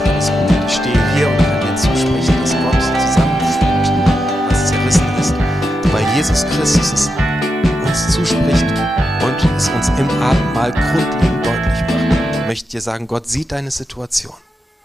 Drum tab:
RD |x-x-x-x-x-x-x-x-|x-x-x-x-x-x-x-x-|x-x-x-x-x-x-x---|----------------|
HH |----------------|----------------|----------------|--x---x---x---x-|
SD |----o-------o---|----o-------o---|----o-------o-o-|----o-------o---|
FT |----------------|----------------|---------------o|----------------|
BD |o---o---o---o---|o---o---o---o---|o---o---o---o---|o---o---o---o---|

RD |----------------|----------------|----------------|
HH |--x---x---x---x-|--x---x---x---x-|--x---x---x---x-|
SD |----o-o-----o---|----o-o-----o---|----o-------o---|
FT |----------------|----------------|----------------|
BD |o---o---o---o---|o---o---o---o---|o---o---o---o---|